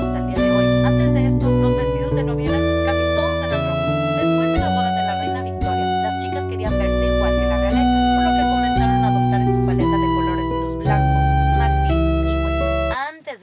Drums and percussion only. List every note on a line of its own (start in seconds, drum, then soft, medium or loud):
0.36 tambourine loud
0.72 tambourine soft
0.88 tambourine soft
1.24 tambourine soft
1.41 tambourine medium
2.46 tambourine loud
2.99 tambourine soft
3.34 tambourine soft
3.50 tambourine medium
4.56 tambourine medium
5.61 tambourine medium
5.96 tambourine soft
6.14 tambourine soft
6.31 tambourine soft
6.67 tambourine medium
7.19 tambourine soft
7.54 tambourine soft
7.71 tambourine medium
8.76 tambourine loud
9.11 tambourine soft
9.28 tambourine soft
9.63 tambourine soft
9.81 tambourine medium
10.85 tambourine loud
11.21 tambourine soft
11.38 tambourine soft
11.73 tambourine soft
11.90 tambourine medium